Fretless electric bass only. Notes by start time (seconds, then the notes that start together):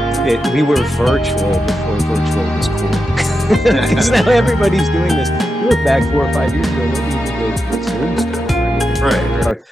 Already playing: G#1
0.76 F1
1.99 D#2
2.61 G#1
3.08 F1
3.54 G#1
4.47 D#2
5.71 D#2
6.94 C#2
7.25 A#1
8.18 D#2
8.49 A#1
9.42 G#1